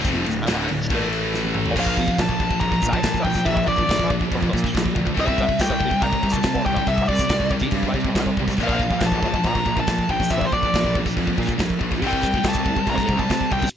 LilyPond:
<<
  \new Staff \with { instrumentName = "Lead electric guitar" } { \time 4/4 \key bes \lydian \tempo 4 = 140 r1 | f''4 a''4 bes''8. a''8. g''8 | e''8 d''4 r2 r8 | e''4 g''4 bes''8. a''8. g''8 |
e''8 d''4 r2 r8 | f''4 a''4 bes''8. a''8. g''8 | \tuplet 3/2 { e''8 c''16 d''8.~ } d''8 r2 r8 | \tuplet 3/2 { g''4~ g''16 g''16 } a''4 bes''8. a''8. g''8 | }
  \new Staff \with { instrumentName = "Distorted electric guitar" } { \clef bass \time 4/4 \key bes \lydian <f, c f>8 <d, a,>8 <d, a, d>8 <d, a,>8 <a, e a>2 | <bes, f bes>8 <bes, f>16 <bes, f>16 <bes, f>16 <bes, f>16 <bes, f>16 <bes, f>16 <bes, f>16 <bes, f>16 <bes, f>16 <bes, f>16 <bes, f>8 <bes, f>16 <bes, f>16 | <bes, f>8 <bes, f>16 <bes, f>16 <bes, f>16 <bes, f>16 <bes, f>16 <bes, f>16 <bes, f>16 <bes, f>16 <bes, f>16 <bes, f>16 <bes, f>8 <bes, f>16 <bes, f>16 | <c g c'>8 <c g>16 <c g>16 <c g>16 <c g>16 <c g>16 <c g>16 <c g>16 <c g>16 <c g>16 <c g>16 <c g>8 <c g>16 <c g>16 |
<c g>8 <c g>16 <c g>16 <c g>16 <c g>16 <c g>16 <c g>16 <c g>16 <c g>16 <c g>16 <c g>16 <c g>8 <c g>16 <c g>16 | <bes, f bes>8 <bes, f>16 <bes, f>16 <bes, f>16 <bes, f>16 <bes, f>16 <bes, f>16 <bes, f>16 <bes, f>16 <bes, f>16 <bes, f>16 <bes, f>8 <bes, f>16 <bes, f>16 | <bes, f>8 <bes, f>16 <bes, f>16 <bes, f>16 <bes, f>16 <bes, f>16 <bes, f>16 <bes, f>16 <bes, f>16 <bes, f>16 <bes, f>16 <bes, f>8 <bes, f>16 <bes, f>16 | <c g c'>8 <c g>16 <c g>16 <c g>16 <c g>16 <c g>16 <c g>16 <c g>16 <c g>16 <c g>16 <c g>16 <c g>8 <c g>16 <c g>16 | }
  \new Staff \with { instrumentName = "Distorted electric guitar" } { \clef bass \time 4/4 \key bes \lydian <f, c f>8 <d, a,>8 <d, a, d>8 <d, a,>8 <a, e a>2 | <bes, f bes>8 <bes, f>16 <bes, f>16 <bes, f>16 <bes, f>16 <bes, f>16 <bes, f>16 <bes, f>16 <bes, f>16 <bes, f>16 <bes, f>16 <bes, f>8 <bes, f>16 <bes, f>16 | <bes, f>8 <bes, f>16 <bes, f>16 <bes, f>16 <bes, f>16 <bes, f>16 <bes, f>16 <bes, f>16 <bes, f>16 <bes, f>16 <bes, f>16 <bes, f>8 <bes, f>16 <bes, f>16 | <c g c'>8 <c g>16 <c g>16 <c g>16 <c g>16 <c g>16 <c g>16 <c g>16 <c g>16 <c g>16 <c g>16 <c g>8 <c g>16 <c g>16 |
<c g>8 <c g>16 <c g>16 <c g>16 <c g>16 <c g>16 <c g>16 <c g>16 <c g>16 <c g>16 <c g>16 <c g>8 <c g>16 <c g>16 | <bes, f bes>8 <bes, f>16 <bes, f>16 <bes, f>16 <bes, f>16 <bes, f>16 <bes, f>16 <bes, f>16 <bes, f>16 <bes, f>16 <bes, f>16 <bes, f>8 <bes, f>16 <bes, f>16 | <bes, f>8 <bes, f>16 <bes, f>16 <bes, f>16 <bes, f>16 <bes, f>16 <bes, f>16 <bes, f>16 <bes, f>16 <bes, f>16 <bes, f>16 <bes, f>8 <bes, f>16 <bes, f>16 | <c g c'>8 <c g>16 <c g>16 <c g>16 <c g>16 <c g>16 <c g>16 <c g>16 <c g>16 <c g>16 <c g>16 <c g>8 <c g>16 <c g>16 | }
  \new Staff \with { instrumentName = "Picked electric bass" } { \clef bass \time 4/4 \key bes \lydian f,,8 d,,8 d,,8 d,,8 a,,2 | bes,,4 bes,,4 bes,,8 bes,,8 bes,8 bes,,8 | bes,,8 bes,,8 bes,,4 f,8 bes,8 bes,,8 d,8 | c,4 c,4 c,8 c,8 c8 c,8 |
c,8 c,8 c,4 g,8 c8 c,8 c,8 | bes,,4 bes,,4 bes,,8 bes,,8 bes,8 bes,,8 | bes,,8 bes,,8 bes,,4 f,8 bes,8 bes,,8 bes,,8 | c,4 c,4 c,8 c,8 c8 c,8 | }
  \new DrumStaff \with { instrumentName = "Drums" } \drummode { \time 4/4 <cymc bd>8 cymc8 <cymc sn>8 cymc8 <cymc bd>8 cymc8 sn16 tommh16 toml16 tomfh16 | <cymc bd>16 bd16 bd16 bd16 <cymc bd sn>16 bd16 bd16 bd16 <cymc bd>16 bd16 bd16 bd16 <cymc bd sn>16 bd16 bd16 bd16 | <cymc bd>16 bd16 bd16 bd16 <cymc bd sn>16 bd16 bd16 bd16 <cymc bd>16 bd16 bd16 bd16 <cymc bd sn>16 bd16 bd16 bd16 | <cymc bd>16 bd16 bd16 bd16 <cymc bd sn>16 bd16 bd16 bd16 <cymc bd>16 bd16 bd16 bd16 <cymc bd sn>16 bd16 bd16 bd16 |
<cymc bd>16 bd16 bd16 bd16 <cymc bd sn>16 bd16 bd16 bd16 <cymc bd>16 bd16 bd16 bd16 <cymc bd sn>16 bd16 bd16 bd16 | <cymc bd>16 bd16 bd16 bd16 <cymc bd sn>16 bd16 bd16 bd16 <cymc bd>16 bd16 bd16 bd16 <cymc bd sn>16 bd16 bd16 bd16 | <cymc bd>16 bd16 bd16 bd16 <cymc bd sn>16 bd16 bd16 bd16 <cymc bd>16 bd16 bd16 bd16 <cymc bd sn>16 bd16 bd16 bd16 | <cymc bd>16 bd16 bd16 bd16 <cymc bd sn>16 bd16 bd16 bd16 <cymc bd>16 bd16 bd16 bd16 <cymc bd sn>16 bd16 bd16 bd16 | }
>>